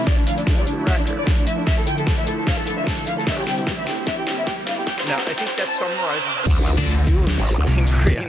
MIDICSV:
0, 0, Header, 1, 10, 480
1, 0, Start_track
1, 0, Key_signature, -1, "minor"
1, 0, Tempo, 400000
1, 82, Time_signature, 4, 2, 24, 8
1, 9786, End_track
2, 0, Start_track
2, 0, Title_t, "Violin section"
2, 0, Program_c, 0, 48
2, 82, Note_on_c, 0, 74, 92
2, 164, Note_off_c, 0, 74, 0
2, 214, Note_on_c, 0, 62, 59
2, 281, Note_off_c, 0, 62, 0
2, 322, Note_on_c, 0, 77, 89
2, 404, Note_off_c, 0, 77, 0
2, 454, Note_on_c, 0, 62, 62
2, 521, Note_off_c, 0, 62, 0
2, 562, Note_on_c, 0, 62, 61
2, 644, Note_off_c, 0, 62, 0
2, 694, Note_on_c, 0, 74, 90
2, 762, Note_off_c, 0, 74, 0
2, 802, Note_on_c, 0, 62, 59
2, 884, Note_off_c, 0, 62, 0
2, 934, Note_on_c, 0, 62, 62
2, 1002, Note_off_c, 0, 62, 0
2, 1043, Note_on_c, 0, 76, 91
2, 1124, Note_off_c, 0, 76, 0
2, 1174, Note_on_c, 0, 62, 62
2, 1242, Note_off_c, 0, 62, 0
2, 1282, Note_on_c, 0, 62, 63
2, 1364, Note_off_c, 0, 62, 0
2, 1414, Note_on_c, 0, 74, 94
2, 1481, Note_off_c, 0, 74, 0
2, 1522, Note_on_c, 0, 62, 63
2, 1604, Note_off_c, 0, 62, 0
2, 1654, Note_on_c, 0, 62, 62
2, 1721, Note_off_c, 0, 62, 0
2, 1762, Note_on_c, 0, 76, 87
2, 1844, Note_off_c, 0, 76, 0
2, 1894, Note_on_c, 0, 62, 61
2, 1961, Note_off_c, 0, 62, 0
2, 2003, Note_on_c, 0, 76, 96
2, 2084, Note_off_c, 0, 76, 0
2, 2134, Note_on_c, 0, 69, 62
2, 2201, Note_off_c, 0, 69, 0
2, 2242, Note_on_c, 0, 79, 92
2, 2324, Note_off_c, 0, 79, 0
2, 2373, Note_on_c, 0, 69, 62
2, 2441, Note_off_c, 0, 69, 0
2, 2482, Note_on_c, 0, 69, 62
2, 2564, Note_off_c, 0, 69, 0
2, 2614, Note_on_c, 0, 76, 93
2, 2681, Note_off_c, 0, 76, 0
2, 2722, Note_on_c, 0, 69, 61
2, 2804, Note_off_c, 0, 69, 0
2, 2854, Note_on_c, 0, 69, 62
2, 2921, Note_off_c, 0, 69, 0
2, 2962, Note_on_c, 0, 77, 91
2, 3044, Note_off_c, 0, 77, 0
2, 3094, Note_on_c, 0, 69, 64
2, 3161, Note_off_c, 0, 69, 0
2, 3202, Note_on_c, 0, 69, 62
2, 3284, Note_off_c, 0, 69, 0
2, 3333, Note_on_c, 0, 76, 90
2, 3401, Note_off_c, 0, 76, 0
2, 3441, Note_on_c, 0, 69, 65
2, 3524, Note_off_c, 0, 69, 0
2, 3572, Note_on_c, 0, 69, 62
2, 3640, Note_off_c, 0, 69, 0
2, 3681, Note_on_c, 0, 77, 88
2, 3764, Note_off_c, 0, 77, 0
2, 3813, Note_on_c, 0, 69, 62
2, 3881, Note_off_c, 0, 69, 0
2, 3921, Note_on_c, 0, 76, 96
2, 4004, Note_off_c, 0, 76, 0
2, 4053, Note_on_c, 0, 67, 64
2, 4121, Note_off_c, 0, 67, 0
2, 4161, Note_on_c, 0, 79, 94
2, 4244, Note_off_c, 0, 79, 0
2, 4293, Note_on_c, 0, 67, 63
2, 4361, Note_off_c, 0, 67, 0
2, 4402, Note_on_c, 0, 67, 65
2, 4484, Note_off_c, 0, 67, 0
2, 4534, Note_on_c, 0, 76, 92
2, 4601, Note_off_c, 0, 76, 0
2, 4642, Note_on_c, 0, 67, 62
2, 4724, Note_off_c, 0, 67, 0
2, 4774, Note_on_c, 0, 67, 62
2, 4841, Note_off_c, 0, 67, 0
2, 4882, Note_on_c, 0, 76, 91
2, 4964, Note_off_c, 0, 76, 0
2, 5014, Note_on_c, 0, 67, 65
2, 5082, Note_off_c, 0, 67, 0
2, 5123, Note_on_c, 0, 67, 65
2, 5205, Note_off_c, 0, 67, 0
2, 5255, Note_on_c, 0, 76, 95
2, 5322, Note_off_c, 0, 76, 0
2, 5363, Note_on_c, 0, 67, 65
2, 5445, Note_off_c, 0, 67, 0
2, 5495, Note_on_c, 0, 67, 62
2, 5562, Note_off_c, 0, 67, 0
2, 5603, Note_on_c, 0, 77, 90
2, 5685, Note_off_c, 0, 77, 0
2, 5735, Note_on_c, 0, 67, 62
2, 5802, Note_off_c, 0, 67, 0
2, 5843, Note_on_c, 0, 79, 100
2, 5925, Note_off_c, 0, 79, 0
2, 5975, Note_on_c, 0, 72, 61
2, 6042, Note_off_c, 0, 72, 0
2, 6083, Note_on_c, 0, 82, 96
2, 6165, Note_off_c, 0, 82, 0
2, 6216, Note_on_c, 0, 72, 65
2, 6282, Note_off_c, 0, 72, 0
2, 6324, Note_on_c, 0, 72, 64
2, 6405, Note_off_c, 0, 72, 0
2, 6455, Note_on_c, 0, 79, 92
2, 6522, Note_off_c, 0, 79, 0
2, 6563, Note_on_c, 0, 72, 65
2, 6645, Note_off_c, 0, 72, 0
2, 6695, Note_on_c, 0, 72, 66
2, 6762, Note_off_c, 0, 72, 0
2, 6803, Note_on_c, 0, 81, 96
2, 6885, Note_off_c, 0, 81, 0
2, 6935, Note_on_c, 0, 72, 66
2, 7002, Note_off_c, 0, 72, 0
2, 7043, Note_on_c, 0, 72, 66
2, 7125, Note_off_c, 0, 72, 0
2, 7175, Note_on_c, 0, 82, 97
2, 7242, Note_off_c, 0, 82, 0
2, 7283, Note_on_c, 0, 72, 67
2, 7365, Note_off_c, 0, 72, 0
2, 7415, Note_on_c, 0, 72, 63
2, 7482, Note_off_c, 0, 72, 0
2, 7523, Note_on_c, 0, 86, 91
2, 7604, Note_off_c, 0, 86, 0
2, 7654, Note_on_c, 0, 72, 66
2, 7722, Note_off_c, 0, 72, 0
2, 9786, End_track
3, 0, Start_track
3, 0, Title_t, "Distorted electric guitar"
3, 0, Program_c, 1, 30
3, 8132, Note_on_c, 1, 74, 97
3, 8137, Note_on_c, 1, 69, 77
3, 8140, Note_on_c, 1, 62, 81
3, 8245, Note_off_c, 1, 62, 0
3, 8245, Note_off_c, 1, 69, 0
3, 8245, Note_off_c, 1, 74, 0
3, 9786, End_track
4, 0, Start_track
4, 0, Title_t, "Supersaw synth"
4, 0, Program_c, 2, 81
4, 83, Note_on_c, 2, 50, 76
4, 83, Note_on_c, 2, 53, 70
4, 83, Note_on_c, 2, 57, 71
4, 83, Note_on_c, 2, 64, 85
4, 3884, Note_off_c, 2, 53, 0
4, 3884, Note_off_c, 2, 57, 0
4, 3884, Note_off_c, 2, 64, 0
4, 3922, Note_on_c, 2, 55, 71
4, 3922, Note_on_c, 2, 60, 70
4, 3922, Note_on_c, 2, 64, 84
4, 6755, Note_off_c, 2, 50, 0
4, 6773, Note_off_c, 2, 55, 0
4, 6773, Note_off_c, 2, 60, 0
4, 6773, Note_off_c, 2, 64, 0
4, 7763, Note_on_c, 2, 50, 79
4, 7763, Note_on_c, 2, 53, 73
4, 7763, Note_on_c, 2, 57, 74
4, 7763, Note_on_c, 2, 65, 86
4, 9786, Note_off_c, 2, 50, 0
4, 9786, Note_off_c, 2, 53, 0
4, 9786, Note_off_c, 2, 57, 0
4, 9786, Note_off_c, 2, 65, 0
4, 9786, End_track
5, 0, Start_track
5, 0, Title_t, "Wobble bass"
5, 0, Program_c, 3, 39
5, 7762, Note_on_c, 3, 38, 96
5, 8113, Note_off_c, 3, 38, 0
5, 8853, Note_on_c, 3, 33, 96
5, 9072, Note_off_c, 3, 33, 0
5, 9094, Note_on_c, 3, 38, 101
5, 9185, Note_off_c, 3, 38, 0
5, 9786, End_track
6, 0, Start_track
6, 0, Title_t, "Detuned saw bass"
6, 0, Program_c, 4, 39
6, 8134, Note_on_c, 4, 38, 98
6, 8833, Note_off_c, 4, 38, 0
6, 9202, Note_on_c, 4, 36, 99
6, 9786, Note_off_c, 4, 36, 0
6, 9786, End_track
7, 0, Start_track
7, 0, Title_t, "Reverse cymbal"
7, 0, Program_c, 5, 119
7, 6802, Note_on_c, 5, 60, 78
7, 7762, Note_off_c, 5, 60, 0
7, 9786, End_track
8, 0, Start_track
8, 0, Title_t, "Riser"
8, 0, Program_c, 6, 103
8, 82, Note_on_c, 6, 60, 76
8, 7762, Note_off_c, 6, 60, 0
8, 9786, End_track
9, 0, Start_track
9, 0, Title_t, "Sub drop"
9, 0, Program_c, 7, 103
9, 7762, Note_on_c, 7, 60, 80
9, 9682, Note_off_c, 7, 60, 0
9, 9786, End_track
10, 0, Start_track
10, 0, Title_t, "Drums"
10, 82, Note_on_c, 9, 36, 96
10, 82, Note_on_c, 9, 38, 46
10, 202, Note_off_c, 9, 36, 0
10, 202, Note_off_c, 9, 38, 0
10, 322, Note_on_c, 9, 42, 80
10, 442, Note_off_c, 9, 42, 0
10, 454, Note_on_c, 9, 42, 36
10, 562, Note_on_c, 9, 36, 95
10, 562, Note_on_c, 9, 38, 50
10, 574, Note_off_c, 9, 42, 0
10, 682, Note_off_c, 9, 36, 0
10, 682, Note_off_c, 9, 38, 0
10, 802, Note_on_c, 9, 42, 79
10, 922, Note_off_c, 9, 42, 0
10, 1042, Note_on_c, 9, 36, 97
10, 1042, Note_on_c, 9, 38, 52
10, 1162, Note_off_c, 9, 36, 0
10, 1162, Note_off_c, 9, 38, 0
10, 1282, Note_on_c, 9, 42, 80
10, 1402, Note_off_c, 9, 42, 0
10, 1522, Note_on_c, 9, 36, 94
10, 1522, Note_on_c, 9, 38, 55
10, 1642, Note_off_c, 9, 36, 0
10, 1642, Note_off_c, 9, 38, 0
10, 1762, Note_on_c, 9, 42, 82
10, 1882, Note_off_c, 9, 42, 0
10, 2002, Note_on_c, 9, 36, 97
10, 2002, Note_on_c, 9, 38, 57
10, 2122, Note_off_c, 9, 36, 0
10, 2122, Note_off_c, 9, 38, 0
10, 2242, Note_on_c, 9, 42, 84
10, 2362, Note_off_c, 9, 42, 0
10, 2374, Note_on_c, 9, 42, 38
10, 2482, Note_on_c, 9, 36, 99
10, 2482, Note_on_c, 9, 38, 61
10, 2494, Note_off_c, 9, 42, 0
10, 2602, Note_off_c, 9, 36, 0
10, 2602, Note_off_c, 9, 38, 0
10, 2722, Note_on_c, 9, 42, 82
10, 2842, Note_off_c, 9, 42, 0
10, 2962, Note_on_c, 9, 36, 97
10, 2962, Note_on_c, 9, 38, 64
10, 3082, Note_off_c, 9, 36, 0
10, 3082, Note_off_c, 9, 38, 0
10, 3202, Note_on_c, 9, 42, 83
10, 3322, Note_off_c, 9, 42, 0
10, 3442, Note_on_c, 9, 36, 95
10, 3442, Note_on_c, 9, 38, 69
10, 3562, Note_off_c, 9, 36, 0
10, 3562, Note_off_c, 9, 38, 0
10, 3681, Note_on_c, 9, 42, 86
10, 3801, Note_off_c, 9, 42, 0
10, 3922, Note_on_c, 9, 36, 101
10, 3922, Note_on_c, 9, 38, 75
10, 4042, Note_off_c, 9, 36, 0
10, 4042, Note_off_c, 9, 38, 0
10, 4162, Note_on_c, 9, 38, 75
10, 4162, Note_on_c, 9, 42, 84
10, 4282, Note_off_c, 9, 38, 0
10, 4282, Note_off_c, 9, 42, 0
10, 4293, Note_on_c, 9, 42, 38
10, 4402, Note_on_c, 9, 36, 101
10, 4402, Note_on_c, 9, 38, 78
10, 4413, Note_off_c, 9, 42, 0
10, 4522, Note_off_c, 9, 36, 0
10, 4522, Note_off_c, 9, 38, 0
10, 4642, Note_on_c, 9, 38, 79
10, 4642, Note_on_c, 9, 42, 80
10, 4762, Note_off_c, 9, 38, 0
10, 4762, Note_off_c, 9, 42, 0
10, 4882, Note_on_c, 9, 36, 96
10, 4882, Note_on_c, 9, 38, 85
10, 5002, Note_off_c, 9, 36, 0
10, 5002, Note_off_c, 9, 38, 0
10, 5122, Note_on_c, 9, 38, 84
10, 5122, Note_on_c, 9, 42, 83
10, 5242, Note_off_c, 9, 38, 0
10, 5242, Note_off_c, 9, 42, 0
10, 5362, Note_on_c, 9, 36, 97
10, 5362, Note_on_c, 9, 38, 88
10, 5482, Note_off_c, 9, 36, 0
10, 5482, Note_off_c, 9, 38, 0
10, 5602, Note_on_c, 9, 38, 91
10, 5602, Note_on_c, 9, 42, 84
10, 5722, Note_off_c, 9, 38, 0
10, 5722, Note_off_c, 9, 42, 0
10, 5842, Note_on_c, 9, 36, 101
10, 5842, Note_on_c, 9, 38, 93
10, 5962, Note_off_c, 9, 36, 0
10, 5962, Note_off_c, 9, 38, 0
10, 5974, Note_on_c, 9, 38, 84
10, 6082, Note_off_c, 9, 38, 0
10, 6082, Note_on_c, 9, 38, 97
10, 6082, Note_on_c, 9, 42, 81
10, 6202, Note_off_c, 9, 38, 0
10, 6202, Note_off_c, 9, 42, 0
10, 6214, Note_on_c, 9, 38, 84
10, 6214, Note_on_c, 9, 42, 36
10, 6322, Note_off_c, 9, 38, 0
10, 6322, Note_on_c, 9, 36, 103
10, 6322, Note_on_c, 9, 38, 99
10, 6334, Note_off_c, 9, 42, 0
10, 6442, Note_off_c, 9, 36, 0
10, 6442, Note_off_c, 9, 38, 0
10, 6453, Note_on_c, 9, 38, 87
10, 6562, Note_off_c, 9, 38, 0
10, 6562, Note_on_c, 9, 38, 99
10, 6562, Note_on_c, 9, 42, 79
10, 6682, Note_off_c, 9, 38, 0
10, 6682, Note_off_c, 9, 42, 0
10, 6693, Note_on_c, 9, 38, 91
10, 6813, Note_off_c, 9, 38, 0
10, 7522, Note_on_c, 9, 48, 64
10, 7642, Note_off_c, 9, 48, 0
10, 7654, Note_on_c, 9, 47, 74
10, 7762, Note_on_c, 9, 36, 125
10, 7762, Note_on_c, 9, 49, 110
10, 7762, Note_on_c, 9, 51, 71
10, 7774, Note_off_c, 9, 47, 0
10, 7882, Note_off_c, 9, 36, 0
10, 7882, Note_off_c, 9, 49, 0
10, 7882, Note_off_c, 9, 51, 0
10, 8002, Note_on_c, 9, 42, 85
10, 8122, Note_off_c, 9, 42, 0
10, 8134, Note_on_c, 9, 42, 38
10, 8243, Note_on_c, 9, 51, 49
10, 8254, Note_off_c, 9, 42, 0
10, 8363, Note_off_c, 9, 51, 0
10, 8482, Note_on_c, 9, 36, 108
10, 8482, Note_on_c, 9, 42, 85
10, 8602, Note_off_c, 9, 36, 0
10, 8602, Note_off_c, 9, 42, 0
10, 8723, Note_on_c, 9, 38, 122
10, 8723, Note_on_c, 9, 51, 68
10, 8843, Note_off_c, 9, 38, 0
10, 8843, Note_off_c, 9, 51, 0
10, 8963, Note_on_c, 9, 42, 85
10, 9083, Note_off_c, 9, 42, 0
10, 9203, Note_on_c, 9, 51, 50
10, 9323, Note_off_c, 9, 51, 0
10, 9442, Note_on_c, 9, 42, 85
10, 9562, Note_off_c, 9, 42, 0
10, 9682, Note_on_c, 9, 36, 126
10, 9682, Note_on_c, 9, 51, 69
10, 9786, Note_off_c, 9, 36, 0
10, 9786, Note_off_c, 9, 51, 0
10, 9786, End_track
0, 0, End_of_file